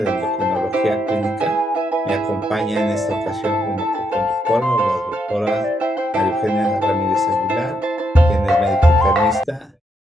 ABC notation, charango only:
X:1
M:2/4
L:1/16
Q:1/4=89
K:Am
V:1 name="Charango"
[EGceg]2 [Eceg] [Ecg] [EGceg]2 [Eceg] [Ecg] | [E^GBe^g]2 [EBeg] [EBg] [EGBeg]2 [EBeg] [EBg] | [EAcea]2 [EAea] [EAa] [EAcea]2 [EAea] [EAa] | [Acf]2 [Acf] [cf] [Acf]2 [Acf] [cf] |
[EGceg]2 [Eceg] [Ecg] [EGceg]2 [Eceg] [Ecg] | [EAcea]2 [Ecea] [Eca] [EAcea]2 [Ecea] [Eca] | [Acf]2 [Acf] [cf] [Acf]2 [Acf] [cf] |]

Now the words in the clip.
de Endocrinología Clínica. Me acompaña en esta ocasión como co-conductora la doctora María Eugenia Ramírez Aguilar, quien es médico internista